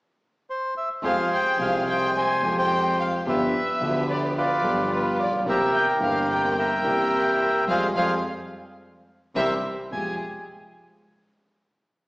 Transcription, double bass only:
1.02 1.26 F2 medium
1.59 2.38 C2 medium
2.42 3.21 F2 medium
3.26 3.49 G1 medium
3.81 4.60 D2 medium
4.64 5.19 G1 medium
5.20 5.47 A#1 soft
5.47 5.70 C2 medium
6.01 6.80 G1 medium
6.85 7.64 C2 medium
7.67 7.88 F2 medium
7.95 8.16 F2 medium
9.35 9.56 C2 medium
9.91 10.15 F2 soft

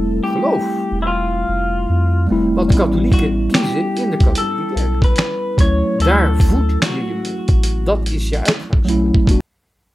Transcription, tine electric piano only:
0.00 0.70 G3 medium
0.00 0.71 A3 medium
0.00 0.72 C4 medium
0.00 0.72 E4 medium
2.27 2.63 G3 medium
2.27 2.64 A3 medium
2.27 2.64 C4 medium
2.32 2.65 E4 medium
2.69 3.99 G3 medium
2.69 4.00 B3 medium
2.69 4.01 C#4 medium
2.74 4.02 E4 medium
5.57 6.91 F#3 medium
5.57 6.92 A3 medium
5.57 6.93 C#4 medium
5.62 6.94 E4 medium
8.85 9.20 F#3 medium
8.85 9.21 A3 medium
8.85 9.22 C#4 medium
8.90 9.23 E4 medium
9.26 9.41 G3 medium
9.26 9.41 B3 medium
9.26 9.41 D4 medium
9.31 9.41 F#4 medium

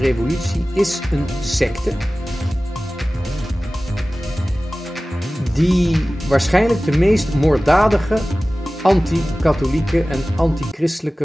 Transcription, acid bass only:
0.06 0.32 F1 medium
0.30 0.38 D#3 medium
0.44 0.56 G#2 medium
0.55 0.62 F2 medium
1.17 1.30 F2 medium
1.28 1.43 D#3 medium
1.42 1.48 F2 medium
1.53 1.68 F2 loud
1.67 1.73 C3 medium
1.91 2.04 G#2 medium
2.02 2.28 F1 medium
2.27 2.34 D#3 medium
2.40 2.53 G#2 medium
2.51 2.59 F2 medium
3.14 3.27 F2 medium
3.25 3.40 D#3 medium
3.39 3.45 F2 medium
3.50 3.65 F2 loud
3.63 3.69 C3 medium
3.88 4.00 G#2 medium
3.99 4.25 F1 medium
4.23 4.31 D#3 medium
4.37 4.50 G#2 medium
4.48 4.55 F2 medium
5.11 5.23 F2 medium
5.22 5.37 D#3 medium
5.35 5.41 F2 medium
5.47 5.62 F2 loud
5.60 5.66 C3 medium
5.85 5.97 G#2 medium
5.96 6.22 F1 medium
6.20 6.28 D#3 medium
6.34 6.46 G#2 medium
6.45 6.52 F2 medium
7.08 7.20 F2 medium
7.19 7.34 D#3 medium
7.32 7.38 F2 medium
7.43 7.58 F2 loud
7.57 7.63 C3 medium
7.81 7.94 G#2 medium
7.92 8.19 F1 medium
8.17 8.24 D#3 medium
8.31 8.43 G#2 medium
8.42 8.49 F2 medium
9.04 9.17 F2 medium
9.15 9.30 D#3 medium
9.29 9.35 F2 medium
9.40 9.55 F2 loud
9.53 9.59 C3 medium
9.78 9.91 G#2 medium
9.89 10.15 F1 medium
10.14 10.21 D#3 medium
10.27 10.40 G#2 medium
10.38 10.46 F2 medium

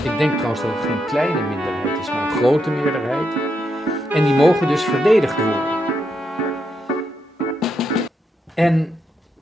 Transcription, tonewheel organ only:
0.32 0.43 E4 medium
0.32 0.44 G#4 medium
0.32 0.44 B4 medium
0.32 0.44 D5 loud
0.83 0.94 E4 medium
0.83 0.94 G#4 medium
0.83 0.94 B4 medium
0.83 0.95 D5 loud
1.34 1.45 E4 medium
1.34 1.45 G4 medium
1.34 1.45 A4 medium
1.34 1.45 C#5 loud
1.84 1.95 E4 medium
1.84 1.95 G4 medium
1.84 1.96 A4 medium
1.84 1.96 C#5 loud
2.35 2.46 D4 medium
2.35 2.46 F#4 medium
2.35 2.46 A4 medium
2.35 2.46 C#5 loud
2.85 2.96 D4 loud
2.85 2.96 F#4 medium
2.85 2.96 A4 medium
2.85 2.97 C#5 loud
3.36 3.47 E4 medium
3.36 3.47 F#4 medium
3.36 3.47 A4 medium
3.36 3.47 C#5 loud
3.86 3.97 E4 medium
3.86 3.97 F#4 medium
3.86 3.97 A4 medium
3.86 3.98 C#5 loud
4.37 4.47 E4 medium
4.37 4.48 G#4 medium
4.37 4.48 B4 medium
4.37 4.48 D5 loud
4.88 4.98 E4 loud
4.88 4.98 G#4 medium
4.88 4.98 B4 medium
4.88 4.99 D5 loud
5.38 5.48 E4 medium
5.38 5.49 G4 medium
5.38 5.49 A4 medium
5.38 5.49 C#5 loud
5.88 5.99 E4 medium
5.88 5.99 G4 medium
5.88 5.99 A4 medium
5.88 5.99 C#5 loud
6.39 6.49 D4 medium
6.39 6.49 F#4 medium
6.39 6.50 A4 medium
6.39 6.50 C#5 loud
6.89 7.00 D4 medium
6.89 7.00 F#4 medium
6.89 7.00 A4 medium
6.89 7.00 C#5 loud
7.39 7.50 E4 medium
7.39 7.50 F#4 medium
7.39 7.51 A4 medium
7.39 7.51 C#5 loud
7.90 8.00 E4 medium
7.90 8.00 F#4 medium
7.90 8.01 A4 medium
7.90 8.01 C#5 loud

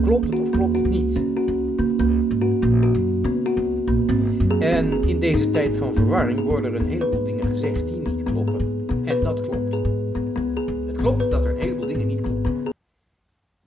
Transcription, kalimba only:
0.00 0.18 A#3 medium
0.33 0.46 F#4 medium
0.53 0.67 A#3 medium
0.75 1.02 F#4 medium
1.16 1.29 C#4 medium
1.37 1.64 F#4 medium
1.79 1.92 A#3 medium
1.99 2.26 A#3 medium
2.41 2.55 F#4 medium
2.62 2.76 A#3 medium
2.83 3.10 F#4 medium
3.25 3.39 B3 medium
3.46 3.73 F#4 medium
3.88 4.01 A#3 medium
4.09 4.36 C4 medium
4.51 4.64 G#4 medium
4.72 4.85 C4 medium
4.92 5.19 G#4 medium
5.34 5.47 D#4 medium
5.55 5.82 G#4 medium
5.97 6.10 A#3 medium
6.17 6.31 B3 medium
6.38 6.65 G#4 medium
6.80 6.94 B3 medium
7.01 7.28 B4 medium
7.42 7.56 B3 medium
7.64 7.91 G#4 medium
8.06 8.19 B3 medium
8.27 8.40 B3 medium
8.48 8.75 G#4 medium
8.89 9.03 B3 medium
9.10 9.38 B4 medium
9.52 9.66 B3 medium
9.73 10.00 G#4 medium
10.15 10.29 B3 medium
10.36 10.49 B3 medium
10.57 10.84 G#4 medium
10.99 11.13 B3 medium
11.20 11.47 B4 medium
11.62 11.75 B3 medium
11.83 12.10 G#4 medium
12.24 12.38 B3 medium
12.45 12.59 B3 medium
12.66 12.72 G#4 medium

